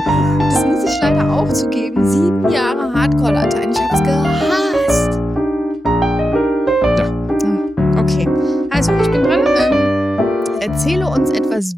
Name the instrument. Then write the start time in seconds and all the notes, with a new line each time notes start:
grand piano
0.06 G1 G2 A#5
0.40 A5
0.53 A#3 C4 D#4 G5
0.87 F5
1.02 G1 G2 D#5
1.49 A#3 C4 D#4
1.96 G2 G3
2.44 A3 A#3 F4 G4
2.94 D2 D3
3.28 D5
3.42 A3 A#3 F4 G4 F5
3.76 A5
3.90 D#2 G3 F#5
3.94 G5
4.25 F5
4.40 D4 D#4 G4 D#5
4.73 C#5
4.88 A#1 D5
5.36 D4 D#4 G4
5.85 A#1 A#5
6.02 G5
6.19 D#5
6.32 D4 D#4 G4 A#4
6.67 C5
6.81 A#1 D5
7.29 D4 D#4 G4
7.77 D2 F#3
8.26 C4 D4 D#4 F#4
8.74 A1
8.88 G4
8.99 A4
9.12 B4
9.21 C4 D4 D#4 F#4 C5
9.36 C#5
9.46 D5
9.59 D#5
9.70 G2 D5
10.18 A3 A#3 F4 G4
10.67 D2
11.15 C4 D4 D#4 F#4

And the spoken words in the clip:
das muss ich leider auch zugeben. Sieben Jahre Hardcore-Latein. Ich hab's gehasst. Ja. Ah, Okay. Also, ich bin dran. Ähm, erzähle uns etwas